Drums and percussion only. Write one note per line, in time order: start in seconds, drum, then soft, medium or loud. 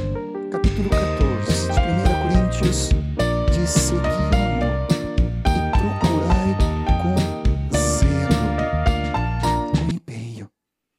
0.64 kick loud
0.64 snare loud
0.64 crash medium
0.92 kick loud
0.92 crash loud
0.92 tambourine medium
0.92 muted conga soft
1.21 kick loud
1.21 ride medium
1.49 snare loud
1.49 ride medium
1.49 tambourine medium
1.49 high conga medium
1.77 kick medium
1.77 ride medium
2.05 kick loud
2.05 ride medium
2.05 tambourine medium
2.05 muted conga medium
2.34 kick medium
2.34 ride soft
2.34 muted conga soft
2.34 low conga medium
2.63 snare loud
2.63 ride medium
2.63 tambourine medium
2.63 high conga medium
2.77 snare soft
2.91 kick loud
2.91 ride medium
2.91 high conga medium
3.19 ride medium
3.19 tambourine medium
3.19 muted conga soft
3.48 kick loud
3.48 ride medium
3.76 snare loud
3.76 ride medium
3.76 tambourine loud
3.76 high conga medium
4.04 ride medium
4.04 low conga medium
4.32 kick loud
4.32 ride medium
4.32 tambourine medium
4.32 muted conga soft
4.61 ride soft
4.61 muted conga medium
4.89 snare loud
4.89 ride medium
4.89 tambourine medium
4.89 high conga medium
5.18 kick loud
5.18 ride medium
5.18 high conga medium
5.46 kick loud
5.46 ride medium
5.46 tambourine medium
5.75 kick loud
5.75 ride medium
6.04 snare loud
6.04 ride medium
6.04 tambourine loud
6.04 high conga medium
6.31 kick loud
6.31 ride medium
6.60 kick medium
6.60 ride medium
6.60 tambourine medium
6.60 muted conga medium
6.88 kick medium
6.88 ride soft
6.88 muted conga medium
6.88 low conga medium
7.16 snare loud
7.16 ride medium
7.16 tambourine medium
7.16 high conga medium
7.45 kick loud
7.45 ride medium
7.45 high conga medium
7.74 ride medium
7.74 tambourine medium
7.74 muted conga soft
8.02 kick loud
8.02 ride medium
8.31 snare loud
8.31 ride medium
8.31 tambourine loud
8.31 high conga medium
8.59 ride medium
8.59 low conga medium
8.87 kick loud
8.87 ride medium
8.87 tambourine medium
8.87 muted conga soft
9.03 snare soft
9.16 ride soft
9.16 muted conga medium
9.43 snare medium
9.43 tambourine medium
9.43 high conga medium
9.74 snare loud
9.74 high conga medium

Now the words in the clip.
Capítulo 14 de 1 Coríntios diz: segui o amor e procurai com zelo, com empenho,